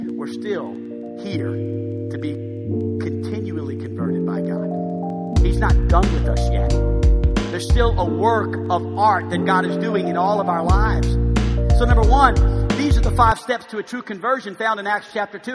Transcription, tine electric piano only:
0.00 A#3 D4
0.05 F4 A#4
0.91 A#4 D5
1.03 D5 F5
1.25 A#4 D5
1.32 G#2 C4
1.36 D#4 F4
1.41 A#4
2.65 G2 A3
2.69 D4 F4
2.73 A#3 A4
3.99 F3 C4
4.03 D#4 G4
4.08 A4
4.36 D5
4.57 D#5
4.71 F5
5.03 G5
5.32 A#3 D4
5.38 F4 A#4
6.24 A#4 D5
6.37 D5 F5
6.58 A#4 D5
6.65 G#2 C4
6.70 D#4 F4
6.74 A#4
7.98 G2 A3
8.02 D4 F4
8.07 A#3 A4
9.32 F3 C4
9.37 D#4 G4
9.41 A4
9.70 D5
9.90 D#5
10.04 F5
10.36 G5
10.65 A#3 D4
10.71 F4 A#4
11.57 A#4 D5
11.70 D5 F5
11.91 A#4 D5
11.98 G#2 C4
12.03 D#4 F4
12.07 A#4

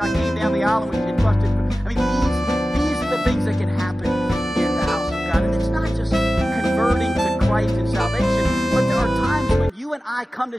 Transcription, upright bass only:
Already playing: A1
0.15 E2
0.66 A1
1.19 G1
2.22 D2
2.74 D2
3.26 G1
4.30 D2
4.82 D2
5.34 A1
6.38 E2
6.90 E2
7.41 A1
8.45 E2
8.71 B1
8.98 A1
9.23 G1
9.49 F1

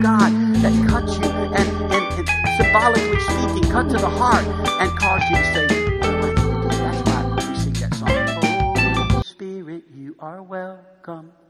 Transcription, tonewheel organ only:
0.54 B3 C4 G4
0.88 G#3 D4 G4
3.28 G#3 D4 G4
3.62 G#3 D4 G4
6.02 G#3 D4 G4
6.36 B3 C4 G4
8.75 B3 C4 G4
9.10 B3 C4 G4

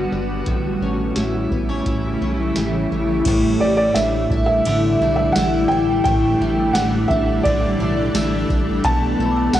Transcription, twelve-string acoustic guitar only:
Already playing: G3 B3 D4 F#4
0.12 D4
0.47 A2
0.82 C#4
1.17 E4
1.52 B3
1.69 C#4
1.86 E4
2.22 C#4
2.57 G3
2.92 C#4
3.27 A2
3.62 G3
3.97 D4
4.32 E4
4.67 D3
5.02 D4
5.37 E4
5.71 D4
6.06 A2
6.42 G3
6.76 D4
7.11 E4
7.46 D3
7.80 D4
8.15 E4
8.50 D4
8.85 B2
9.20 A3
9.55 D4

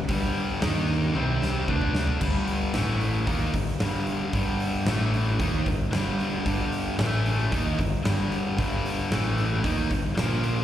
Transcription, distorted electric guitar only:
0.08 G2 D3 G3
0.61 D#3 A#3 D#4
1.14 C3 G3 C4
1.68 D3 A3 D4
2.20 G2 D3 G3
2.74 A2 E3 A3
3.27 D#3 A#3 D#4
3.55 G2 D3
3.80 G2 D3 G3
4.33 G2 D3 G3
4.87 A2 E3 A3
5.40 D#3 A#3 D#4
5.67 G2 D3
5.93 G2 D3 G3
6.46 G2 D3 G3
6.99 A2 E3 A3
7.52 D#3 A#3 D#4
7.79 G2 D3
8.05 G2 D3 G3
8.58 G2 D3 G3
9.11 A2 E3 A3
9.64 D#3 A#3 D#4
9.92 G2 D3
10.17 A#2 F3 A#3

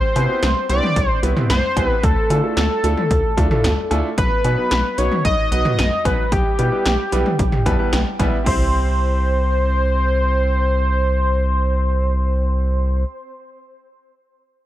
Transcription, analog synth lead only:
Already playing: C5
0.69 D5
1.50 C5
1.86 B4
2.03 A4
2.57 A4
4.18 B4
4.98 C#5
5.25 D#5
5.52 D#5
6.05 B4
6.32 G4
8.46 C5

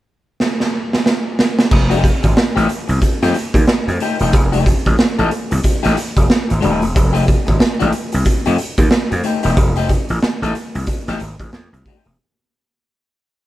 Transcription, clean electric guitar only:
1.71 muted clean electric guitar stroke
1.90 A3 D#4 G4
2.04 muted clean electric guitar stroke
2.23 muted clean electric guitar stroke
2.37 muted clean electric guitar stroke
2.56 A3 D#4 G4
2.69 muted clean electric guitar stroke
2.88 muted clean electric guitar stroke
3.02 muted clean electric guitar stroke
3.23 A3 D#4 G4
3.36 muted clean electric guitar stroke
3.56 muted clean electric guitar stroke
3.70 muted clean electric guitar stroke
3.88 muted clean electric guitar stroke
4.01 A3 D#4 G4
4.21 A3 D#4 G4
4.34 muted clean electric guitar stroke
4.52 A3 D#4 G4
4.66 muted clean electric guitar stroke
4.87 muted clean electric guitar stroke
5.00 muted clean electric guitar stroke
5.19 A3 D#4 A4
5.31 muted clean electric guitar stroke
5.51 muted clean electric guitar stroke
5.64 muted clean electric guitar stroke
5.83 A3 D#4 G4
5.98 muted clean electric guitar stroke
6.17 muted clean electric guitar stroke
6.49 muted clean electric guitar stroke
6.61 A3 D#4 G4
6.81 muted clean electric guitar stroke
6.94 muted clean electric guitar stroke
7.13 A3 D#4 G4
7.26 muted clean electric guitar stroke
7.47 muted clean electric guitar stroke
7.59 muted clean electric guitar stroke
7.79 A3 D#4 G4
7.92 muted clean electric guitar stroke
8.13 muted clean electric guitar stroke
8.26 muted clean electric guitar stroke
8.46 A3 D#4 G4
8.58 muted clean electric guitar stroke
8.79 muted clean electric guitar stroke
8.91 muted clean electric guitar stroke
9.11 muted clean electric guitar stroke
9.24 A3 D#4 G4
9.43 A3 D#4 G4
9.57 muted clean electric guitar stroke
9.77 A3 D#4 G4
9.90 muted clean electric guitar stroke
10.10 muted clean electric guitar stroke
10.23 muted clean electric guitar stroke
10.43 A3 D#4 A4
10.55 muted clean electric guitar stroke
10.75 muted clean electric guitar stroke
10.89 muted clean electric guitar stroke
11.09 A3 D#4 G4
11.22 muted clean electric guitar stroke
11.42 muted clean electric guitar stroke
11.74 muted clean electric guitar stroke
11.87 A3 D#4 G4
12.06 muted clean electric guitar stroke

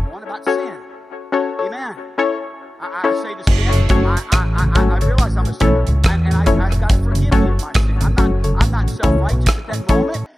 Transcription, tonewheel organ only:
3.73 F#2 C#3
3.90 F#3 A3 C#4
4.60 F#2 C#3
4.76 F#3 A3 C#4
5.02 F#2 C#3
5.44 A2
5.61 E3 A3 C#4
5.87 A2
6.30 A2
6.47 E3 A3 C#4
6.73 A2
7.16 F#2 C#3
7.33 F#3 A3 C#4
8.01 F#2 C#3
8.18 F#3 A3 C#4
8.45 F#2 C#3
8.88 A2
9.03 E3 A3 C#4
9.30 A2
9.72 A2
9.89 E3 A3 C#4
10.15 A2

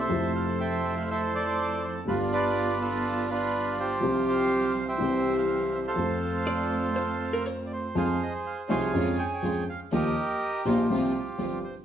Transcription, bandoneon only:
0.00 A4 C5 E5
0.35 F5
0.60 C5 E5 G5
0.97 F5
1.11 A4 C5 E5
1.35 A4 D5
1.83 C5
2.08 D4 F4 B4
2.33 F4 B4 D5
2.82 D4 F4 A4
3.31 D4 F4 B4
3.80 F4 G4 C5
4.28 C5 F5
4.88 C5 E5 G5
5.38 C5 F5
5.75 E5
5.87 A4 C5 F5
7.66 D5
7.73 C5
7.97 G#4 C5 F5
8.23 D#5
8.47 F5
8.70 G#4 C#5 F5
9.19 G5
9.26 G#5
9.34 G5
9.70 F5
9.94 G4 A#4 D#5
10.66 F4 G4 C5
11.64 C5

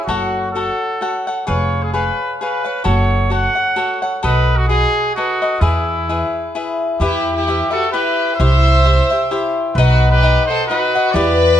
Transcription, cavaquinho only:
0.08 F#4 A4 C#5 F#5
0.55 F#4 A4 C#5 F#5
1.01 F#4 A4 C#5 F#5
1.27 A4 C#5 F#5
1.47 G#4 B4 C#5 F5
1.94 G#4 B4 C#5 F5
2.41 G#4 B4 C#5 F5
2.64 B4 C#5 F5
2.84 F#4 A4 C#5 F#5
3.30 F#4 A4 C#5 F#5
3.55 A4 C#5 F#5
3.76 F#4 A4 C#5 F#5
4.02 A4 C#5 F#5
4.23 F#4 A4 B4 D#5
4.69 F#4 B4 D#5
5.16 F#4 A4 B4 D#5
5.42 A4 B4 D#5
5.61 E4 G#4 B4 E5
6.09 E4 G#4 B4 E5
6.55 E4 G#4 B4 E5
7.01 E4 G4 B4 E5
7.48 E4 G4 B4 E5
7.71 G4 B4 E5
7.94 E4 G4 B4 E5
8.40 E4 G4 C5 E5
8.86 E4 G4 C5 E5
9.10 G4 C5 E5
9.31 E4 G4 C5 E5
9.78 D#4 B4 D#5 F#5
10.22 D#4 B4 D#5 F#5
10.50 B4 D#5 F#5
10.70 D#4 B4 D#5 F#5
10.95 B4 D#5 F#5
11.15 E4 G4 B4 D5

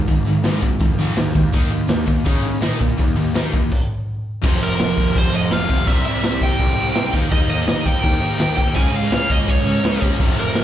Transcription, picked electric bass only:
0.08 G#1
0.26 G#1
0.45 G#1
0.62 G#1
0.80 F2
1.17 D#2
1.35 D#2
1.54 D#2
1.71 D#2
1.89 D#2
2.08 D#2
2.26 C#3
2.62 A#2
2.81 A#2
2.99 D#2
3.17 D#2
3.34 D#2
3.54 D#2
4.44 F1
4.62 F1
4.81 F1
4.98 F1
5.16 F1
5.33 F1
5.52 F1
5.70 F1
5.87 C2
6.06 C2
6.24 C2
6.42 C2
6.59 C2
6.77 C2
6.95 C2
7.14 D#2
7.32 D#2
7.49 D#2
7.68 D#2
7.86 D#2
8.04 D#2
8.21 D#2
8.39 D#2
8.58 D#2
8.76 C#2
8.93 C#2
9.11 C#2
9.30 C#2
9.48 C#2
9.66 C#2
9.83 C#2
10.02 C#2
10.20 F1
10.37 F1
10.56 F1

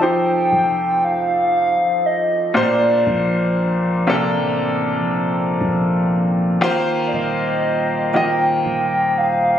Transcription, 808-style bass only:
Already playing: F1
0.52 F1
3.07 A#1
4.34 A1
4.98 A#1
5.61 A#1
7.13 D#1
8.66 D#1

